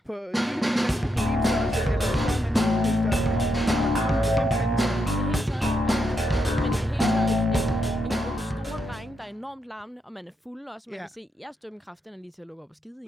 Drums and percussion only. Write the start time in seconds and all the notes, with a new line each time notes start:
0.34 snare
0.61 snare
0.75 snare
0.89 kick, closed hi-hat
1.03 kick
1.17 closed hi-hat
1.44 snare, closed hi-hat
1.73 closed hi-hat
1.86 kick
2.00 closed hi-hat
2.14 kick, snare
2.28 kick, closed hi-hat
2.55 snare, closed hi-hat
2.84 closed hi-hat
3.12 kick, closed hi-hat
3.26 kick
3.40 closed hi-hat
3.53 snare
3.67 snare, closed hi-hat
3.95 closed hi-hat
4.09 kick
4.23 closed hi-hat
4.37 kick
4.51 kick, closed hi-hat
4.78 snare, closed hi-hat
5.07 closed hi-hat
5.34 kick, closed hi-hat
5.48 kick
5.61 closed hi-hat
5.89 snare, closed hi-hat
6.17 closed hi-hat
6.31 kick, snare
6.45 closed hi-hat
6.58 kick
6.72 kick, closed hi-hat
7.00 snare, closed hi-hat
7.27 closed hi-hat
7.55 kick, closed hi-hat
7.68 kick
7.83 closed hi-hat
8.10 snare, closed hi-hat
8.38 closed hi-hat
8.51 kick
8.64 closed hi-hat
8.78 kick
8.92 kick, closed hi-hat
9.20 snare
9.47 mid tom
9.62 floor tom